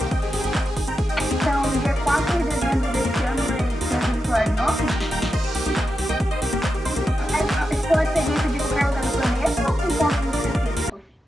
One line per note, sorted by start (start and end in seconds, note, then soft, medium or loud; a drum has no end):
0.00 0.07 C2 medium
0.00 0.05 A#3 medium
0.00 0.09 G4 medium
0.00 closed hi-hat medium
0.11 0.27 D#3 loud
0.11 0.27 G#3 loud
0.11 0.16 C4 medium
0.11 0.27 C4 medium
0.11 0.27 G4 medium
0.11 0.20 D#5 medium
0.11 0.20 G5 loud
0.11 kick loud
0.11 closed hi-hat medium
0.22 0.31 G#4 medium
0.22 0.29 D#5 medium
0.22 closed hi-hat soft
0.33 0.40 G#1 medium
0.33 0.41 D#3 medium
0.33 0.41 G#3 medium
0.33 0.41 C4 medium
0.33 0.41 G4 medium
0.33 0.36 G4 medium
0.33 0.42 G#4 medium
0.33 open hi-hat loud
0.44 0.51 G#1 medium
0.44 0.59 D#3 medium
0.44 0.59 G#3 medium
0.44 0.59 C4 medium
0.44 0.59 G4 medium
0.44 0.48 G4 medium
0.44 0.53 G#4 medium
0.44 closed hi-hat medium
0.55 0.61 C4 loud
0.55 0.63 D#5 medium
0.55 0.63 G5 medium
0.55 kick loud
0.55 clap loud
0.55 closed hi-hat medium
0.66 0.70 C4 medium
0.66 0.74 G#4 medium
0.66 closed hi-hat soft
0.76 0.83 G#1 medium
0.76 0.83 D#4 medium
0.76 0.85 G#4 medium
0.76 kick medium
0.76 open hi-hat medium
0.87 0.94 G#1 medium
0.87 0.95 D#3 medium
0.87 0.95 G#3 medium
0.87 0.95 C4 medium
0.87 0.92 C4 medium
0.87 0.95 G4 medium
0.87 0.96 G5 medium
0.87 0.96 A#5 medium
0.87 closed hi-hat medium
0.98 1.13 D#3 medium
0.98 1.13 G#3 medium
0.98 1.13 C4 medium
0.98 1.13 G4 medium
0.98 1.03 G#4 medium
0.98 1.07 G#4 medium
0.98 kick loud
0.98 closed hi-hat medium
1.09 1.18 D#5 medium
1.09 1.13 G5 medium
1.09 1.18 G5 medium
1.09 closed hi-hat soft
1.20 1.27 G#1 medium
1.20 1.35 D#3 medium
1.20 1.35 G#3 medium
1.20 1.35 C4 medium
1.20 1.24 D#4 medium
1.20 1.35 G4 medium
1.20 1.29 G#4 medium
1.20 open hi-hat loud
1.31 1.37 D#2 medium
1.31 1.35 C4 loud
1.31 1.39 G#4 medium
1.31 closed hi-hat medium
1.42 1.57 D#3 medium
1.42 1.57 G#3 medium
1.42 1.48 C4 loud
1.42 1.57 C4 medium
1.42 1.57 G4 medium
1.42 1.50 D#5 medium
1.42 1.50 G5 medium
1.42 kick loud
1.42 clap loud
1.42 closed hi-hat medium
1.52 1.61 G#4 medium
1.52 1.57 G#4 medium
1.52 closed hi-hat soft
1.63 1.70 G#1 loud
1.63 1.79 D#3 medium
1.63 1.79 G#3 medium
1.63 1.79 C4 medium
1.63 1.70 D#4 medium
1.63 1.79 G4 medium
1.63 1.72 C5 medium
1.63 1.72 D#5 medium
1.63 open hi-hat medium
1.74 1.81 G#1 medium
1.74 1.79 C4 medium
1.74 1.83 G#4 medium
1.74 closed hi-hat medium
1.85 2.00 D3 loud
1.85 2.00 G#3 loud
1.85 1.90 A#3 medium
1.85 2.00 A#3 loud
1.85 2.00 F4 loud
1.85 1.94 D5 medium
1.85 1.94 F5 loud
1.85 kick loud
1.85 closed hi-hat medium
1.96 2.05 A#4 medium
1.96 2.03 D5 medium
1.96 closed hi-hat soft
2.07 2.14 A#1 medium
2.07 2.15 D3 medium
2.07 2.15 G#3 medium
2.07 2.15 A#3 medium
2.07 2.15 F4 medium
2.07 2.10 F4 medium
2.07 2.16 A#4 medium
2.07 open hi-hat loud
2.18 2.24 A#1 medium
2.18 2.33 D3 medium
2.18 2.33 G#3 medium
2.18 2.33 A#3 medium
2.18 2.33 F4 medium
2.18 2.22 F4 medium
2.18 2.26 A#4 medium
2.18 closed hi-hat medium
2.29 2.35 A#3 loud
2.29 2.37 D5 medium
2.29 2.37 F5 medium
2.29 kick loud
2.29 clap loud
2.29 closed hi-hat medium
2.40 2.44 A#3 medium
2.40 2.48 A#4 medium
2.40 closed hi-hat soft
2.50 2.57 A#1 medium
2.50 2.57 D4 medium
2.50 2.59 A#4 medium
2.50 open hi-hat medium
2.61 2.68 A#1 medium
2.61 2.69 D3 medium
2.61 2.69 G#3 medium
2.61 2.66 A#3 medium
2.61 2.69 A#3 medium
2.61 2.69 F4 medium
2.61 2.70 F5 medium
2.61 2.70 G#5 medium
2.61 closed hi-hat medium
2.72 2.87 D3 medium
2.72 2.87 G#3 medium
2.72 2.87 A#3 medium
2.72 2.87 F4 medium
2.72 2.76 G#4 medium
2.72 2.81 A#4 medium
2.72 kick loud
2.72 closed hi-hat medium
2.83 2.92 D5 medium
2.83 2.92 F5 medium
2.83 2.87 F5 medium
2.83 closed hi-hat soft
2.94 3.01 A#1 medium
2.94 3.09 D3 medium
2.94 3.09 G#3 medium
2.94 3.09 A#3 medium
2.94 2.98 D4 medium
2.94 3.09 F4 medium
2.94 3.02 A#4 medium
2.94 open hi-hat loud
3.05 3.11 F2 medium
3.05 3.09 A#3 loud
3.05 3.13 A#4 medium
3.05 closed hi-hat medium
3.15 3.31 D3 medium
3.15 3.31 G#3 medium
3.15 3.31 A#3 medium
3.15 3.22 A#3 loud
3.15 3.31 F4 medium
3.15 3.24 D5 medium
3.15 3.24 F5 medium
3.15 kick loud
3.15 clap loud
3.15 closed hi-hat medium
3.27 3.31 G#4 medium
3.27 3.35 A#4 medium
3.27 closed hi-hat soft
3.37 3.44 A#1 loud
3.37 3.53 D3 medium
3.37 3.53 G#3 medium
3.37 3.53 A#3 medium
3.37 3.44 D4 medium
3.37 3.53 F4 medium
3.37 3.46 A#4 medium
3.37 3.46 D5 medium
3.37 open hi-hat medium
3.48 3.55 A#1 medium
3.48 3.53 A#3 medium
3.48 3.57 A#4 medium
3.48 closed hi-hat medium
3.59 3.74 D#3 loud
3.59 3.74 G3 medium
3.59 3.63 A#3 medium
3.59 3.74 A#3 medium
3.59 3.74 F4 medium
3.59 3.68 G4 medium
3.59 3.68 D#5 loud
3.59 kick loud
3.59 closed hi-hat medium
3.70 3.79 D#4 medium
3.70 3.76 D#5 medium
3.70 closed hi-hat soft
3.81 3.87 D#2 medium
3.81 3.89 D#3 medium
3.81 3.89 G3 medium
3.81 3.89 A#3 medium
3.81 3.90 D#4 medium
3.81 3.83 F4 medium
3.81 3.89 F4 medium
3.81 open hi-hat loud
3.92 3.98 D#2 medium
3.92 4.07 D#3 medium
3.92 4.07 G3 medium
3.92 4.07 A#3 medium
3.92 4.00 D#4 medium
3.92 3.96 F4 medium
3.92 4.07 F4 medium
3.92 clap soft
3.92 closed hi-hat medium
4.03 4.09 A#3 loud
4.03 4.11 G4 medium
4.03 4.11 D#5 loud
4.03 kick loud
4.03 clap loud
4.03 closed hi-hat medium
4.13 4.18 A#3 medium
4.13 4.22 D#4 medium
4.13 closed hi-hat soft
4.24 4.31 D#2 medium
4.24 4.31 D#4 medium
4.24 4.33 D#4 medium
4.24 kick medium
4.24 open hi-hat medium
4.35 4.42 D#2 medium
4.35 4.43 D#3 medium
4.35 4.43 G3 medium
4.35 4.40 A#3 medium
4.35 4.43 A#3 medium
4.35 4.43 F4 medium
4.35 4.44 D#5 medium
4.35 4.44 G5 medium
4.35 closed hi-hat medium
4.46 4.61 D#3 medium
4.46 4.61 G3 medium
4.46 4.61 A#3 medium
4.46 4.55 D#4 medium
4.46 4.61 F4 medium
4.46 4.50 G4 medium
4.46 kick loud
4.46 closed hi-hat medium
4.57 4.66 D#5 medium
4.57 4.61 F5 medium
4.57 4.66 G5 loud
4.57 closed hi-hat soft
4.68 4.74 D#2 loud
4.68 4.83 D#3 medium
4.68 4.83 G3 medium
4.68 4.83 A#3 medium
4.68 4.72 D#4 medium
4.68 4.77 D#4 medium
4.68 4.83 F4 medium
4.68 open hi-hat loud
4.79 4.85 A#1 medium
4.79 4.83 A#3 loud
4.79 4.87 D#4 medium
4.79 closed hi-hat medium
4.89 5.05 D#3 medium
4.89 5.05 G3 medium
4.89 5.05 A#3 medium
4.89 4.96 A#3 loud
4.89 5.05 F4 medium
4.89 4.98 G5 medium
4.89 4.98 A#5 medium
4.89 kick loud
4.89 snare medium
4.89 clap loud
4.89 closed hi-hat medium
5.00 5.09 D#4 medium
5.00 5.05 G4 medium
5.00 snare medium
5.00 closed hi-hat soft
5.11 5.18 D#1 loud
5.11 5.27 D#3 medium
5.11 5.27 G3 medium
5.11 5.27 A#3 medium
5.11 5.18 D#4 medium
5.11 5.27 F4 medium
5.11 5.20 G5 medium
5.11 5.20 A#5 medium
5.11 open hi-hat medium
5.22 5.29 A#1 medium
5.22 5.26 A#3 medium
5.22 5.31 D#4 medium
5.22 snare medium
5.22 closed hi-hat medium
5.33 5.48 D#3 medium
5.33 5.48 A#3 medium
5.33 5.37 A#3 medium
5.33 5.48 C4 medium
5.33 5.48 G4 loud
5.33 5.42 C5 medium
5.33 5.42 D#5 loud
5.33 kick loud
5.33 closed hi-hat medium
5.33 crash medium
5.44 5.53 G4 medium
5.44 5.50 C5 medium
5.44 closed hi-hat soft
5.55 5.61 C2 medium
5.55 5.62 D#3 medium
5.55 5.62 A#3 medium
5.55 5.62 C4 loud
5.55 5.57 D#4 medium
5.55 5.63 G4 medium
5.55 5.62 G4 loud
5.55 open hi-hat loud
5.66 5.72 C2 medium
5.66 5.81 D#3 medium
5.66 5.81 A#3 medium
5.66 5.81 C4 medium
5.66 5.70 D#4 medium
5.66 5.81 G4 medium
5.66 5.74 G4 medium
5.66 closed hi-hat medium
5.77 5.83 A#3 loud
5.77 5.85 C5 medium
5.77 5.85 D#5 loud
5.77 kick loud
5.77 clap loud
5.77 closed hi-hat medium
5.87 5.92 A#3 medium
5.87 5.96 G4 medium
5.87 closed hi-hat soft
5.98 6.05 C2 medium
5.98 6.05 C4 medium
5.98 6.07 G4 medium
5.98 open hi-hat medium
6.09 6.16 C2 medium
6.09 6.17 D#3 medium
6.09 6.17 A#3 medium
6.09 6.13 A#3 medium
6.09 6.17 C4 medium
6.09 6.17 G4 medium
6.09 6.18 D#5 medium
6.09 6.18 G5 medium
6.09 closed hi-hat medium
6.20 6.35 D#3 medium
6.20 6.35 A#3 medium
6.20 6.35 C4 medium
6.20 6.29 G4 medium
6.20 6.24 G4 medium
6.20 6.35 G4 medium
6.20 kick loud
6.20 closed hi-hat medium
6.31 6.40 C5 medium
6.31 6.35 D#5 medium
6.31 6.40 D#5 medium
6.31 closed hi-hat soft
6.42 6.48 C2 loud
6.42 6.57 D#3 medium
6.42 6.57 A#3 medium
6.42 6.46 C4 medium
6.42 6.57 C4 medium
6.42 6.50 G4 medium
6.42 6.57 G4 medium
6.42 open hi-hat loud
6.53 6.59 G1 medium
6.53 6.57 A#3 loud
6.53 6.61 G4 medium
6.53 closed hi-hat medium
6.63 6.79 D#3 medium
6.63 6.70 A#3 loud
6.63 6.79 A#3 medium
6.63 6.79 C4 medium
6.63 6.79 G4 medium
6.63 6.72 C5 medium
6.63 6.72 D#5 medium
6.63 kick loud
6.63 clap loud
6.63 closed hi-hat medium
6.74 6.79 G4 medium
6.74 6.83 G4 medium
6.74 closed hi-hat soft
6.85 6.92 C2 loud
6.85 7.00 D#3 medium
6.85 7.00 A#3 medium
6.85 7.00 C4 medium
6.85 6.92 C4 medium
6.85 6.94 D#4 medium
6.85 7.00 G4 medium
6.85 6.94 C5 medium
6.85 open hi-hat medium
6.96 7.03 C2 medium
6.96 7.00 A#3 medium
6.96 7.05 G4 medium
6.96 closed hi-hat medium
7.07 7.22 D#3 loud
7.07 7.22 G#3 medium
7.07 7.22 C4 loud
7.07 7.11 C4 medium
7.07 7.22 G4 medium
7.07 7.16 D#5 medium
7.07 7.16 G5 loud
7.07 kick loud
7.07 closed hi-hat medium
7.18 7.26 G#4 medium
7.18 7.24 D#5 medium
7.18 closed hi-hat soft
7.29 7.35 G#1 medium
7.29 7.36 D#3 medium
7.29 7.36 G#3 medium
7.29 7.36 C4 medium
7.29 7.31 G4 medium
7.29 7.36 G4 medium
7.29 7.37 G#4 medium
7.29 open hi-hat loud
7.39 7.46 G#1 medium
7.39 7.55 D#3 medium
7.39 7.55 G#3 medium
7.39 7.55 C4 medium
7.39 7.44 G4 medium
7.39 7.55 G4 medium
7.39 7.48 G#4 medium
7.39 closed hi-hat medium
7.50 7.57 C4 loud
7.50 7.59 D#5 medium
7.50 7.59 G5 medium
7.50 kick loud
7.50 clap loud
7.50 closed hi-hat medium
7.61 7.66 C4 medium
7.61 7.70 G#4 medium
7.61 closed hi-hat soft
7.72 7.79 G#1 loud
7.72 7.79 D#4 medium
7.72 7.81 G#4 medium
7.72 kick medium
7.72 open hi-hat loud
7.83 7.90 G#1 medium
7.83 7.91 D#3 medium
7.83 7.91 G#3 medium
7.83 7.87 C4 medium
7.83 7.91 C4 medium
7.83 7.91 G4 medium
7.83 7.92 G5 medium
7.83 7.92 A#5 medium
7.83 closed hi-hat medium
7.94 8.09 D#3 medium
7.94 8.09 G#3 medium
7.94 8.09 C4 medium
7.94 8.09 G4 medium
7.94 7.98 G#4 medium
7.94 8.03 G#4 medium
7.94 kick loud
7.94 closed hi-hat medium
8.05 8.13 D#5 medium
8.05 8.09 G5 medium
8.05 8.13 G5 loud
8.05 closed hi-hat soft
8.16 8.22 G#1 medium
8.16 8.31 D#3 medium
8.16 8.31 G#3 medium
8.16 8.31 C4 medium
8.16 8.20 D#4 medium
8.16 8.31 G4 medium
8.16 8.24 G#4 medium
8.16 open hi-hat loud
8.26 8.33 D#2 medium
8.26 8.31 C4 loud
8.26 8.35 G#4 medium
8.26 closed hi-hat medium
8.37 8.53 D#3 medium
8.37 8.53 G#3 medium
8.37 8.53 C4 medium
8.37 8.44 C4 loud
8.37 8.53 G4 medium
8.37 8.46 D#5 medium
8.37 8.46 G5 medium
8.37 kick loud
8.37 clap loud
8.37 closed hi-hat medium
8.48 8.53 G#4 medium
8.48 8.57 G#4 medium
8.48 closed hi-hat soft
8.59 8.66 G#1 medium
8.59 8.74 D#3 medium
8.59 8.74 G#3 medium
8.59 8.74 C4 medium
8.59 8.66 D#4 medium
8.59 8.74 G4 medium
8.59 8.68 C5 medium
8.59 8.68 D#5 medium
8.59 open hi-hat loud
8.70 8.77 G#1 medium
8.70 8.74 C4 medium
8.70 8.79 G#4 medium
8.70 closed hi-hat medium
8.81 8.96 D3 loud
8.81 8.96 G#3 medium
8.81 8.96 A#3 medium
8.81 8.85 A#3 medium
8.81 8.96 F4 loud
8.81 8.89 D5 medium
8.81 8.89 F5 loud
8.81 kick loud
8.81 closed hi-hat medium
8.92 9.00 A#4 medium
8.92 8.98 D5 medium
8.92 closed hi-hat soft
9.02 9.09 A#1 medium
9.02 9.10 D3 medium
9.02 9.10 G#3 medium
9.02 9.10 A#3 medium
9.02 9.10 F4 loud
9.02 9.05 F4 medium
9.02 9.11 A#4 medium
9.02 open hi-hat loud
9.13 9.20 A#1 medium
9.13 9.29 D3 medium
9.13 9.29 G#3 medium
9.13 9.29 A#3 medium
9.13 9.29 F4 medium
9.13 9.18 F4 medium
9.13 9.22 A#4 medium
9.13 closed hi-hat medium
9.24 9.31 A#3 loud
9.24 9.33 D5 medium
9.24 9.33 F5 loud
9.24 kick loud
9.24 clap loud
9.24 closed hi-hat medium
9.35 9.40 A#3 medium
9.35 9.44 A#4 medium
9.35 closed hi-hat soft
9.46 9.53 A#1 loud
9.46 9.53 D4 medium
9.46 9.55 A#4 medium
9.46 open hi-hat loud
9.57 9.64 A#1 medium
9.57 9.65 D3 medium
9.57 9.65 G#3 medium
9.57 9.65 A#3 medium
9.57 9.61 A#3 medium
9.57 9.65 F4 medium
9.57 9.66 F5 medium
9.57 9.66 G#5 medium
9.57 closed hi-hat medium
9.68 9.83 D3 medium
9.68 9.83 G#3 medium
9.68 9.83 A#3 medium
9.68 9.83 F4 medium
9.68 9.72 G#4 medium
9.68 9.76 A#4 medium
9.68 kick loud
9.68 closed hi-hat medium
9.79 9.87 D5 medium
9.79 9.87 F5 medium
9.79 9.83 F5 medium
9.79 closed hi-hat soft
9.90 9.96 A#1 loud
9.90 10.05 D3 medium
9.90 10.05 G#3 medium
9.90 10.05 A#3 medium
9.90 9.94 D4 medium
9.90 10.05 F4 medium
9.90 9.98 A#4 medium
9.90 open hi-hat loud
10.00 10.07 F2 medium
10.00 10.05 A#3 loud
10.00 10.09 A#4 medium
10.00 closed hi-hat medium
10.11 10.27 D3 medium
10.11 10.27 G#3 medium
10.11 10.18 A#3 loud
10.11 10.27 A#3 medium
10.11 10.27 F4 medium
10.11 10.20 D5 medium
10.11 10.20 F5 medium
10.11 kick loud
10.11 clap loud
10.11 closed hi-hat medium
10.22 10.27 G#4 medium
10.22 10.31 A#4 medium
10.22 closed hi-hat soft
10.33 10.40 A#1 medium
10.33 10.48 D3 medium
10.33 10.48 G#3 medium
10.33 10.48 A#3 medium
10.33 10.40 D4 medium
10.33 10.48 F4 medium
10.33 10.42 A#4 medium
10.33 10.42 D5 medium
10.33 open hi-hat loud
10.44 10.50 A#1 medium
10.44 10.48 A#3 medium
10.44 10.52 A#4 medium
10.44 closed hi-hat medium
10.55 10.70 D#3 loud
10.55 10.70 G3 loud
10.55 10.70 A#3 medium
10.55 10.59 A#3 medium
10.55 10.70 F4 loud
10.55 10.63 D5 medium
10.55 10.63 F5 loud
10.55 kick loud
10.55 closed hi-hat medium
10.66 10.74 A#4 medium
10.66 10.72 D#5 medium
10.66 closed hi-hat soft
10.76 10.83 D#2 medium
10.76 10.84 D#3 medium
10.76 10.84 G3 medium
10.76 10.84 A#3 medium
10.76 10.84 F4 medium
10.76 10.79 F4 medium
10.76 10.85 A#4 medium
10.76 open hi-hat loud